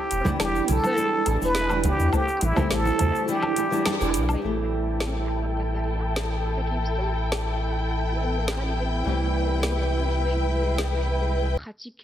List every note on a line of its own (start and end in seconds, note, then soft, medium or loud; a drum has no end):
0.00 0.41 G4 loud
0.11 0.22 E1 medium
0.11 closed hi-hat medium
0.11 shaker medium
0.24 0.65 E3 loud
0.24 0.65 G3 medium
0.24 0.65 B3 medium
0.24 0.65 D4 medium
0.24 0.65 G4 loud
0.24 kick medium
0.24 high conga medium
0.24 low conga medium
0.24 shaker soft
0.40 0.60 E1 medium
0.40 0.68 G4 medium
0.40 snare loud
0.40 muted conga soft
0.40 low woodblock medium
0.40 shaker soft
0.55 shaker soft
0.67 0.79 B1 loud
0.67 0.93 E3 medium
0.67 0.94 G3 medium
0.67 0.94 B3 medium
0.67 0.94 D4 medium
0.67 0.94 G4 medium
0.67 closed hi-hat medium
0.67 high conga medium
0.67 low conga medium
0.67 shaker medium
0.72 1.39 A4 loud
0.84 muted conga medium
0.84 low woodblock medium
0.84 shaker soft
0.96 1.22 E3 medium
0.96 1.22 G3 medium
0.96 1.23 B3 medium
0.96 1.23 D4 medium
0.96 1.23 G4 medium
0.96 shaker soft
1.25 1.37 A1 medium
1.25 1.66 E3 medium
1.25 1.66 G3 medium
1.25 1.66 B3 medium
1.25 1.67 D4 medium
1.25 1.67 E4 medium
1.25 closed hi-hat medium
1.25 low woodblock medium
1.25 shaker medium
1.42 1.92 E1 medium
1.42 1.89 B4 loud
1.42 muted conga soft
1.42 shaker soft
1.55 snare loud
1.55 shaker soft
1.69 2.09 E3 medium
1.69 2.09 G3 medium
1.69 2.09 B3 medium
1.69 2.10 D4 medium
1.69 2.10 G4 loud
1.69 low woodblock medium
1.69 shaker soft
1.84 2.15 G4 loud
1.84 kick loud
1.84 closed hi-hat loud
1.84 muted conga medium
1.84 low conga medium
1.84 shaker medium
1.99 2.09 E2 medium
1.99 shaker soft
2.12 2.23 E3 medium
2.12 2.23 G3 medium
2.12 2.23 A3 medium
2.12 2.24 C4 medium
2.12 2.24 G4 medium
2.12 2.46 G4 loud
2.12 kick loud
2.12 low woodblock medium
2.12 shaker soft
2.28 shaker soft
2.41 2.52 A1 medium
2.41 2.76 E4 medium
2.41 closed hi-hat medium
2.41 muted conga medium
2.41 shaker medium
2.56 2.96 E3 medium
2.56 2.96 G3 medium
2.56 2.96 A3 medium
2.56 2.96 C4 medium
2.56 2.96 G4 loud
2.56 kick loud
2.56 high conga loud
2.56 low conga loud
2.56 low woodblock medium
2.56 shaker soft
2.71 2.91 A1 medium
2.71 3.30 A4 loud
2.71 snare loud
2.71 shaker soft
2.85 muted conga medium
2.85 shaker soft
2.99 3.10 E2 loud
2.99 3.24 E3 medium
2.99 3.25 G3 medium
2.99 3.25 A3 medium
2.99 3.25 C4 medium
2.99 3.26 G4 medium
2.99 kick medium
2.99 closed hi-hat loud
2.99 high conga medium
2.99 low conga medium
2.99 low woodblock medium
2.99 shaker medium
3.15 shaker soft
3.28 3.54 E3 medium
3.28 3.54 G3 medium
3.28 3.54 B3 medium
3.28 3.54 D4 medium
3.28 3.54 G4 medium
3.28 4.12 G4 loud
3.28 shaker soft
3.43 muted conga medium
3.43 low woodblock medium
3.56 3.68 E3 medium
3.56 3.69 G3 medium
3.56 3.69 B3 medium
3.56 3.69 D4 medium
3.56 3.69 E4 medium
3.56 closed hi-hat medium
3.56 shaker medium
3.71 3.97 E3 loud
3.71 3.97 G3 medium
3.71 3.97 B3 medium
3.71 3.98 D4 medium
3.71 3.98 G4 loud
3.71 shaker soft
3.86 snare loud
3.86 muted conga medium
3.86 low woodblock medium
3.86 shaker soft
4.00 4.17 E1 loud
4.00 4.40 E3 medium
4.00 4.40 G3 medium
4.00 4.40 B3 medium
4.00 4.41 D4 medium
4.00 4.41 B4 medium
4.00 shaker soft
4.14 4.35 B1 medium
4.14 closed hi-hat loud
4.14 shaker medium
4.29 low woodblock medium
4.29 shaker soft
4.42 9.02 A1 medium
4.42 9.01 E3 medium
4.42 9.01 G3 medium
4.42 9.02 A3 medium
4.42 9.03 C4 medium
4.42 11.57 E4 medium
4.42 9.00 A4 medium
4.42 11.57 G5 medium
4.46 9.03 G4 medium
5.00 snare medium
6.16 snare medium
7.32 snare medium
8.48 snare medium
9.04 11.57 C2 medium
9.04 11.57 E3 medium
9.04 11.57 G3 medium
9.04 11.57 B3 medium
9.04 11.57 C4 medium
9.04 11.57 G4 medium
9.04 11.57 B4 medium
9.63 snare medium
10.78 snare medium